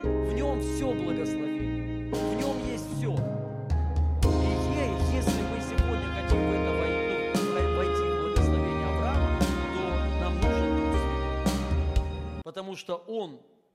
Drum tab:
CC |----------------|x---------------|----------------|
SD |--------oo------|----o-------o---|----o-------o---|
T1 |-----------o----|----------------|----------------|
T2 |------------o---|----------------|----------------|
FT |--------------oo|o--o--o-o----o--|o--o----o----o--|
BD |----------------|o-----o-o-------|o-------o-----o-|